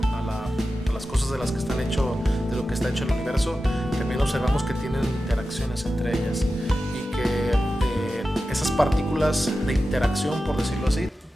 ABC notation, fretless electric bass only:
X:1
M:4/4
L:1/16
Q:"Swing 16ths" 1/4=108
K:Glyd
V:1 name="Fretless electric bass" clef=bass
A,,,3 B,,, A,,,2 z2 A,,,2 B,,,2 A,,,2 G,,,2 | A,,,3 A,,, B,,,2 z2 A,,,2 B,,,2 B,,,2 G,,,2 | A,,,3 A,,, B,,,2 z2 A,,,2 A,,,2 B,,,2 F,,, z | G,,,2 z G,,, G,,,2 A,,,2 z G,, z G,,, z B,,, E,,, F,,, |
G,,,2 G,,,2 z A,,, z G,,, G,,2 z G,,, B,,,2 A,,,2 |]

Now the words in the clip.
a, la, a, las cosas de las que están hecho, de lo que está hecho el universo, también observamos que tienen interacciones entre ellas y que eh, esas partículas de interacción, por decirlo así,